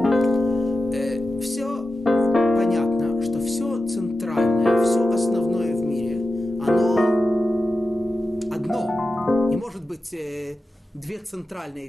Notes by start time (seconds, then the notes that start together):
0.04 A#3 C#4 G#4 A#4
0.12 C5
2.06 A#3 C#4 G#4 C5
2.35 A#3 D#4 F4 C#5
4.37 A#3 D#4 F4 C#5
4.66 A#3 F4 F#4 G#4 C5
6.67 A#3 F4 F#4 G#4 C5
6.96 A3 F4 F#4 D#5
8.70 D#5 F5 F#5
8.89 F#5 A5
8.99 A5 C6
9.17 C6 D#6
9.28 A#3 C#4 G#4 C5